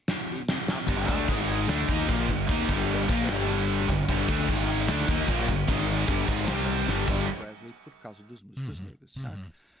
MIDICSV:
0, 0, Header, 1, 4, 480
1, 0, Start_track
1, 0, Key_signature, -2, "minor"
1, 0, Tempo, 399734
1, 1062, Time_signature, 4, 2, 24, 8
1, 10067, End_track
2, 0, Start_track
2, 0, Title_t, "Overdriven electric guitar"
2, 0, Program_c, 0, 29
2, 1040, Note_on_c, 0, 43, 96
2, 1045, Note_on_c, 0, 50, 106
2, 1048, Note_on_c, 0, 55, 116
2, 1275, Note_off_c, 0, 50, 0
2, 1284, Note_off_c, 0, 43, 0
2, 1288, Note_off_c, 0, 55, 0
2, 1289, Note_on_c, 0, 50, 95
2, 1294, Note_on_c, 0, 57, 92
2, 1302, Note_on_c, 0, 62, 111
2, 1529, Note_off_c, 0, 50, 0
2, 1531, Note_off_c, 0, 57, 0
2, 1531, Note_on_c, 0, 44, 110
2, 1535, Note_off_c, 0, 62, 0
2, 1538, Note_on_c, 0, 51, 109
2, 1544, Note_on_c, 0, 56, 107
2, 2011, Note_off_c, 0, 44, 0
2, 2012, Note_off_c, 0, 56, 0
2, 2013, Note_off_c, 0, 51, 0
2, 2017, Note_on_c, 0, 50, 92
2, 2017, Note_on_c, 0, 57, 92
2, 2026, Note_on_c, 0, 62, 111
2, 2252, Note_off_c, 0, 50, 0
2, 2254, Note_off_c, 0, 57, 0
2, 2257, Note_on_c, 0, 51, 79
2, 2258, Note_off_c, 0, 62, 0
2, 2263, Note_on_c, 0, 58, 97
2, 2268, Note_on_c, 0, 63, 100
2, 2494, Note_off_c, 0, 51, 0
2, 2497, Note_off_c, 0, 58, 0
2, 2499, Note_off_c, 0, 63, 0
2, 2499, Note_on_c, 0, 46, 96
2, 2506, Note_on_c, 0, 53, 86
2, 2515, Note_on_c, 0, 58, 109
2, 2735, Note_off_c, 0, 46, 0
2, 2739, Note_off_c, 0, 53, 0
2, 2739, Note_on_c, 0, 43, 59
2, 2743, Note_off_c, 0, 58, 0
2, 2743, Note_on_c, 0, 50, 69
2, 2935, Note_off_c, 0, 43, 0
2, 2937, Note_off_c, 0, 50, 0
2, 2973, Note_on_c, 0, 51, 93
2, 2983, Note_on_c, 0, 58, 90
2, 2986, Note_on_c, 0, 63, 114
2, 3213, Note_off_c, 0, 51, 0
2, 3218, Note_off_c, 0, 58, 0
2, 3219, Note_off_c, 0, 63, 0
2, 3219, Note_on_c, 0, 43, 92
2, 3225, Note_on_c, 0, 50, 99
2, 3229, Note_on_c, 0, 55, 112
2, 3692, Note_off_c, 0, 50, 0
2, 3697, Note_off_c, 0, 43, 0
2, 3697, Note_on_c, 0, 46, 97
2, 3700, Note_off_c, 0, 55, 0
2, 3705, Note_on_c, 0, 53, 97
2, 3708, Note_on_c, 0, 58, 108
2, 3936, Note_off_c, 0, 46, 0
2, 3940, Note_off_c, 0, 53, 0
2, 3941, Note_off_c, 0, 58, 0
2, 3942, Note_on_c, 0, 43, 97
2, 3948, Note_on_c, 0, 50, 96
2, 3957, Note_on_c, 0, 55, 103
2, 4650, Note_off_c, 0, 43, 0
2, 4659, Note_off_c, 0, 50, 0
2, 4665, Note_on_c, 0, 43, 69
2, 4666, Note_off_c, 0, 55, 0
2, 4673, Note_on_c, 0, 50, 68
2, 4859, Note_off_c, 0, 43, 0
2, 4863, Note_off_c, 0, 50, 0
2, 4902, Note_on_c, 0, 43, 98
2, 4906, Note_on_c, 0, 50, 103
2, 4911, Note_on_c, 0, 55, 117
2, 5128, Note_off_c, 0, 50, 0
2, 5139, Note_off_c, 0, 43, 0
2, 5142, Note_on_c, 0, 50, 94
2, 5143, Note_off_c, 0, 55, 0
2, 5147, Note_on_c, 0, 57, 96
2, 5153, Note_on_c, 0, 62, 111
2, 5377, Note_on_c, 0, 44, 95
2, 5379, Note_off_c, 0, 50, 0
2, 5381, Note_off_c, 0, 57, 0
2, 5385, Note_off_c, 0, 62, 0
2, 5387, Note_on_c, 0, 51, 107
2, 5391, Note_on_c, 0, 56, 113
2, 5846, Note_off_c, 0, 51, 0
2, 5851, Note_on_c, 0, 50, 97
2, 5853, Note_off_c, 0, 56, 0
2, 5856, Note_off_c, 0, 44, 0
2, 5858, Note_on_c, 0, 57, 90
2, 5865, Note_on_c, 0, 62, 101
2, 6089, Note_off_c, 0, 50, 0
2, 6094, Note_on_c, 0, 51, 95
2, 6097, Note_off_c, 0, 57, 0
2, 6099, Note_off_c, 0, 62, 0
2, 6103, Note_on_c, 0, 58, 94
2, 6104, Note_on_c, 0, 63, 97
2, 6330, Note_off_c, 0, 51, 0
2, 6333, Note_off_c, 0, 58, 0
2, 6335, Note_on_c, 0, 46, 85
2, 6340, Note_off_c, 0, 63, 0
2, 6346, Note_on_c, 0, 53, 87
2, 6348, Note_on_c, 0, 58, 105
2, 6575, Note_off_c, 0, 46, 0
2, 6581, Note_off_c, 0, 53, 0
2, 6581, Note_off_c, 0, 58, 0
2, 6585, Note_on_c, 0, 43, 67
2, 6593, Note_on_c, 0, 50, 74
2, 6779, Note_off_c, 0, 43, 0
2, 6783, Note_off_c, 0, 50, 0
2, 6816, Note_on_c, 0, 44, 106
2, 6823, Note_on_c, 0, 51, 105
2, 6829, Note_on_c, 0, 56, 118
2, 7293, Note_off_c, 0, 44, 0
2, 7298, Note_off_c, 0, 51, 0
2, 7298, Note_on_c, 0, 43, 91
2, 7301, Note_off_c, 0, 56, 0
2, 7305, Note_on_c, 0, 50, 109
2, 7308, Note_on_c, 0, 55, 113
2, 7526, Note_off_c, 0, 43, 0
2, 7531, Note_on_c, 0, 44, 81
2, 7536, Note_off_c, 0, 50, 0
2, 7541, Note_off_c, 0, 55, 0
2, 7541, Note_on_c, 0, 51, 104
2, 7547, Note_on_c, 0, 56, 96
2, 7764, Note_off_c, 0, 51, 0
2, 7768, Note_off_c, 0, 56, 0
2, 7769, Note_on_c, 0, 48, 81
2, 7772, Note_off_c, 0, 44, 0
2, 7773, Note_on_c, 0, 55, 98
2, 7780, Note_on_c, 0, 60, 99
2, 8245, Note_off_c, 0, 55, 0
2, 8246, Note_on_c, 0, 43, 95
2, 8250, Note_off_c, 0, 48, 0
2, 8256, Note_off_c, 0, 60, 0
2, 8256, Note_on_c, 0, 50, 103
2, 8260, Note_on_c, 0, 55, 101
2, 8479, Note_off_c, 0, 43, 0
2, 8493, Note_off_c, 0, 50, 0
2, 8494, Note_on_c, 0, 43, 86
2, 8498, Note_off_c, 0, 55, 0
2, 8507, Note_on_c, 0, 50, 93
2, 8512, Note_on_c, 0, 55, 107
2, 8691, Note_off_c, 0, 43, 0
2, 8698, Note_off_c, 0, 50, 0
2, 8701, Note_off_c, 0, 55, 0
2, 10067, End_track
3, 0, Start_track
3, 0, Title_t, "Fingered electric bass"
3, 0, Program_c, 1, 33
3, 1058, Note_on_c, 1, 31, 97
3, 1283, Note_off_c, 1, 31, 0
3, 1295, Note_on_c, 1, 38, 105
3, 1522, Note_off_c, 1, 38, 0
3, 1537, Note_on_c, 1, 32, 97
3, 1987, Note_off_c, 1, 32, 0
3, 2019, Note_on_c, 1, 38, 86
3, 2245, Note_off_c, 1, 38, 0
3, 2261, Note_on_c, 1, 39, 89
3, 2486, Note_off_c, 1, 39, 0
3, 2510, Note_on_c, 1, 34, 102
3, 2731, Note_off_c, 1, 34, 0
3, 2744, Note_on_c, 1, 31, 85
3, 2968, Note_off_c, 1, 31, 0
3, 2988, Note_on_c, 1, 39, 103
3, 3211, Note_off_c, 1, 39, 0
3, 3228, Note_on_c, 1, 31, 103
3, 3675, Note_off_c, 1, 31, 0
3, 3709, Note_on_c, 1, 34, 95
3, 3932, Note_off_c, 1, 34, 0
3, 3947, Note_on_c, 1, 31, 98
3, 4620, Note_off_c, 1, 31, 0
3, 4670, Note_on_c, 1, 31, 90
3, 4893, Note_off_c, 1, 31, 0
3, 4907, Note_on_c, 1, 31, 103
3, 5132, Note_off_c, 1, 31, 0
3, 5144, Note_on_c, 1, 38, 94
3, 5370, Note_off_c, 1, 38, 0
3, 5390, Note_on_c, 1, 32, 83
3, 5836, Note_off_c, 1, 32, 0
3, 5875, Note_on_c, 1, 38, 99
3, 6096, Note_off_c, 1, 38, 0
3, 6102, Note_on_c, 1, 39, 85
3, 6329, Note_off_c, 1, 39, 0
3, 6346, Note_on_c, 1, 34, 102
3, 6571, Note_off_c, 1, 34, 0
3, 6585, Note_on_c, 1, 31, 86
3, 6810, Note_off_c, 1, 31, 0
3, 6821, Note_on_c, 1, 32, 107
3, 7270, Note_off_c, 1, 32, 0
3, 7304, Note_on_c, 1, 31, 78
3, 7529, Note_off_c, 1, 31, 0
3, 7541, Note_on_c, 1, 32, 102
3, 7767, Note_off_c, 1, 32, 0
3, 7781, Note_on_c, 1, 36, 81
3, 8229, Note_off_c, 1, 36, 0
3, 8262, Note_on_c, 1, 31, 93
3, 8487, Note_off_c, 1, 31, 0
3, 8504, Note_on_c, 1, 31, 98
3, 8727, Note_off_c, 1, 31, 0
3, 10067, End_track
4, 0, Start_track
4, 0, Title_t, "Drums"
4, 97, Note_on_c, 9, 38, 70
4, 217, Note_off_c, 9, 38, 0
4, 582, Note_on_c, 9, 38, 87
4, 702, Note_off_c, 9, 38, 0
4, 821, Note_on_c, 9, 38, 95
4, 941, Note_off_c, 9, 38, 0
4, 1059, Note_on_c, 9, 36, 113
4, 1066, Note_on_c, 9, 49, 91
4, 1179, Note_off_c, 9, 36, 0
4, 1186, Note_off_c, 9, 49, 0
4, 1300, Note_on_c, 9, 36, 117
4, 1305, Note_on_c, 9, 49, 62
4, 1420, Note_off_c, 9, 36, 0
4, 1425, Note_off_c, 9, 49, 0
4, 1541, Note_on_c, 9, 36, 98
4, 1543, Note_on_c, 9, 49, 81
4, 1661, Note_off_c, 9, 36, 0
4, 1663, Note_off_c, 9, 49, 0
4, 1788, Note_on_c, 9, 49, 72
4, 1908, Note_off_c, 9, 49, 0
4, 2029, Note_on_c, 9, 49, 80
4, 2032, Note_on_c, 9, 38, 112
4, 2149, Note_off_c, 9, 49, 0
4, 2152, Note_off_c, 9, 38, 0
4, 2265, Note_on_c, 9, 36, 106
4, 2268, Note_on_c, 9, 49, 59
4, 2385, Note_off_c, 9, 36, 0
4, 2388, Note_off_c, 9, 49, 0
4, 2506, Note_on_c, 9, 49, 85
4, 2507, Note_on_c, 9, 36, 120
4, 2626, Note_off_c, 9, 49, 0
4, 2627, Note_off_c, 9, 36, 0
4, 2747, Note_on_c, 9, 36, 75
4, 2749, Note_on_c, 9, 49, 57
4, 2867, Note_off_c, 9, 36, 0
4, 2869, Note_off_c, 9, 49, 0
4, 2989, Note_on_c, 9, 36, 118
4, 2993, Note_on_c, 9, 49, 91
4, 3109, Note_off_c, 9, 36, 0
4, 3113, Note_off_c, 9, 49, 0
4, 3228, Note_on_c, 9, 36, 104
4, 3230, Note_on_c, 9, 49, 60
4, 3349, Note_off_c, 9, 36, 0
4, 3350, Note_off_c, 9, 49, 0
4, 3470, Note_on_c, 9, 49, 77
4, 3591, Note_off_c, 9, 49, 0
4, 3711, Note_on_c, 9, 36, 122
4, 3718, Note_on_c, 9, 49, 65
4, 3831, Note_off_c, 9, 36, 0
4, 3838, Note_off_c, 9, 49, 0
4, 3945, Note_on_c, 9, 49, 83
4, 3948, Note_on_c, 9, 38, 113
4, 4065, Note_off_c, 9, 49, 0
4, 4068, Note_off_c, 9, 38, 0
4, 4189, Note_on_c, 9, 49, 56
4, 4310, Note_off_c, 9, 49, 0
4, 4428, Note_on_c, 9, 49, 82
4, 4548, Note_off_c, 9, 49, 0
4, 4667, Note_on_c, 9, 36, 89
4, 4668, Note_on_c, 9, 49, 57
4, 4671, Note_on_c, 9, 38, 33
4, 4787, Note_off_c, 9, 36, 0
4, 4788, Note_off_c, 9, 49, 0
4, 4791, Note_off_c, 9, 38, 0
4, 4904, Note_on_c, 9, 49, 82
4, 4906, Note_on_c, 9, 36, 112
4, 5024, Note_off_c, 9, 49, 0
4, 5026, Note_off_c, 9, 36, 0
4, 5145, Note_on_c, 9, 49, 58
4, 5146, Note_on_c, 9, 36, 96
4, 5265, Note_off_c, 9, 49, 0
4, 5266, Note_off_c, 9, 36, 0
4, 5385, Note_on_c, 9, 49, 78
4, 5386, Note_on_c, 9, 36, 107
4, 5505, Note_off_c, 9, 49, 0
4, 5506, Note_off_c, 9, 36, 0
4, 5623, Note_on_c, 9, 49, 64
4, 5744, Note_off_c, 9, 49, 0
4, 5863, Note_on_c, 9, 49, 90
4, 5865, Note_on_c, 9, 38, 107
4, 5983, Note_off_c, 9, 49, 0
4, 5986, Note_off_c, 9, 38, 0
4, 6100, Note_on_c, 9, 49, 64
4, 6104, Note_on_c, 9, 36, 110
4, 6220, Note_off_c, 9, 49, 0
4, 6224, Note_off_c, 9, 36, 0
4, 6339, Note_on_c, 9, 49, 93
4, 6343, Note_on_c, 9, 36, 109
4, 6459, Note_off_c, 9, 49, 0
4, 6463, Note_off_c, 9, 36, 0
4, 6584, Note_on_c, 9, 36, 85
4, 6587, Note_on_c, 9, 49, 57
4, 6704, Note_off_c, 9, 36, 0
4, 6707, Note_off_c, 9, 49, 0
4, 6824, Note_on_c, 9, 36, 115
4, 6827, Note_on_c, 9, 49, 91
4, 6944, Note_off_c, 9, 36, 0
4, 6947, Note_off_c, 9, 49, 0
4, 7066, Note_on_c, 9, 49, 68
4, 7186, Note_off_c, 9, 49, 0
4, 7301, Note_on_c, 9, 49, 74
4, 7303, Note_on_c, 9, 36, 107
4, 7421, Note_off_c, 9, 49, 0
4, 7423, Note_off_c, 9, 36, 0
4, 7542, Note_on_c, 9, 36, 119
4, 7545, Note_on_c, 9, 49, 64
4, 7663, Note_off_c, 9, 36, 0
4, 7665, Note_off_c, 9, 49, 0
4, 7778, Note_on_c, 9, 49, 76
4, 7781, Note_on_c, 9, 38, 125
4, 7898, Note_off_c, 9, 49, 0
4, 7901, Note_off_c, 9, 38, 0
4, 8021, Note_on_c, 9, 49, 55
4, 8141, Note_off_c, 9, 49, 0
4, 8268, Note_on_c, 9, 38, 69
4, 8389, Note_off_c, 9, 38, 0
4, 8493, Note_on_c, 9, 57, 82
4, 8499, Note_on_c, 9, 36, 101
4, 8613, Note_off_c, 9, 57, 0
4, 8619, Note_off_c, 9, 36, 0
4, 10067, End_track
0, 0, End_of_file